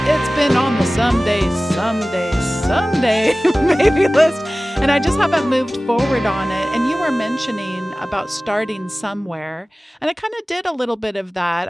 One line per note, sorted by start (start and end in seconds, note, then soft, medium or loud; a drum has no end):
0.00 0.42 C2 medium
0.00 0.34 C3 medium
0.00 0.19 D#3 medium
0.00 0.17 G3 medium
0.00 0.20 A#3 medium
0.00 0.20 C4 medium
0.00 0.18 G4 medium
0.00 1.07 G4 medium
0.00 0.20 G4 medium
0.00 0.81 C5 medium
0.00 1.09 C5 medium
0.00 1.08 D#5 medium
0.00 1.08 A#5 medium
0.06 0.18 C4 medium
0.06 0.19 D#4 medium
0.19 0.49 G3 medium
0.19 0.49 A#3 soft
0.19 0.50 C4 medium
0.19 0.50 C4 soft
0.19 0.50 D#4 medium
0.19 0.49 G4 soft
0.19 0.51 G4 medium
0.49 0.77 G2 medium
0.49 0.80 C3 medium
0.49 0.95 C3 medium
0.49 0.80 D#3 medium
0.49 0.81 G3 medium
0.49 0.80 A#3 medium
0.49 0.80 C4 medium
0.49 0.67 C4 medium
0.49 0.66 D#4 loud
0.49 0.79 G4 medium
0.49 0.64 G4 loud
0.49 snare loud
0.49 tambourine loud
0.49 crash medium
0.66 0.81 C4 medium
0.66 0.82 D#4 medium
0.66 0.83 G4 medium
0.79 1.07 F2 medium
0.79 1.09 G3 medium
0.79 1.11 C4 medium
0.79 0.98 C4 medium
0.79 0.96 D#4 medium
0.79 1.10 G4 medium
0.79 snare medium
0.84 1.11 A#3 soft
0.84 0.96 G4 medium
0.95 1.10 C4 medium
0.95 1.10 D#4 medium
0.95 1.09 G4 medium
0.95 floor tom loud
1.09 1.71 F2 medium
1.09 1.38 F2 medium
1.09 1.72 C3 medium
1.09 1.71 F3 medium
1.09 1.71 A3 medium
1.09 1.71 C4 medium
1.09 1.72 A4 medium
1.09 1.58 D5 medium
1.09 kick loud
1.09 closed hi-hat medium
1.41 2.34 F2 medium
1.41 kick medium
1.41 closed hi-hat medium
1.57 2.05 D#5 medium
1.70 2.33 F3 medium
1.70 2.33 A3 medium
1.70 2.33 C4 medium
1.70 2.34 A4 medium
1.70 snare loud
1.70 closed hi-hat medium
2.01 2.61 F5 medium
2.01 closed hi-hat medium
2.32 2.59 C2 medium
2.32 2.95 F2 medium
2.32 2.95 C3 medium
2.32 2.93 F3 medium
2.32 2.95 A3 medium
2.32 2.95 C4 medium
2.32 kick medium
2.32 closed hi-hat medium
2.37 2.96 A4 medium
2.61 3.44 F2 medium
2.61 3.05 G5 medium
2.61 kick medium
2.61 closed hi-hat soft
2.93 3.25 F3 soft
2.93 3.25 A3 medium
2.93 3.25 C4 medium
2.93 snare medium
2.93 closed hi-hat medium
2.98 3.23 A4 medium
3.10 3.52 A5 medium
3.24 3.56 F3 soft
3.24 3.56 A3 soft
3.24 3.56 C4 soft
3.24 3.55 A4 medium
3.24 closed hi-hat medium
3.54 3.82 G2 medium
3.54 4.16 G2 medium
3.54 4.17 D3 medium
3.54 4.15 G3 medium
3.54 4.16 A#3 medium
3.54 3.69 G5 medium
3.54 kick medium
3.54 closed hi-hat medium
3.59 4.18 D4 medium
3.59 4.18 G4 medium
3.70 4.18 G5 loud
3.84 4.66 G2 medium
3.84 kick medium
3.84 closed hi-hat medium
4.14 4.77 G3 medium
4.14 4.78 A#3 medium
4.14 4.48 D#5 medium
4.14 cross-stick medium
4.14 closed hi-hat medium
4.21 4.79 G4 medium
4.45 4.78 F5 medium
4.45 closed hi-hat medium
4.76 5.04 G2 medium
4.76 5.39 G2 medium
4.76 5.39 D3 medium
4.76 5.38 G3 medium
4.76 5.38 A#3 medium
4.76 5.39 D4 medium
4.76 5.40 G4 medium
4.76 5.07 G5 medium
4.76 kick medium
4.76 closed hi-hat medium
5.07 5.88 G2 medium
5.07 5.53 D5 medium
5.07 kick medium
5.07 closed hi-hat soft
5.37 5.69 G3 soft
5.37 5.69 A#3 soft
5.37 5.70 D4 medium
5.37 cross-stick medium
5.37 closed hi-hat medium
5.41 5.69 G4 medium
5.53 5.65 C5 medium
5.68 6.00 G4 soft
5.68 closed hi-hat medium
5.72 6.01 G3 soft
5.72 6.01 A#3 soft
5.72 6.01 D4 soft
5.98 9.07 C2 medium
5.98 9.50 C3 medium
5.98 9.52 D#3 medium
5.98 9.06 C5 medium
5.98 snare medium
5.98 crash medium
6.03 9.53 C4 medium
6.03 9.55 D#4 medium
6.03 9.55 G4 medium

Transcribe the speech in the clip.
It's been on the someday, someday, someday maybe list. And I just haven't moved forward on it. And you were mentioning about starting somewhere. And I kind of did a little bit of that.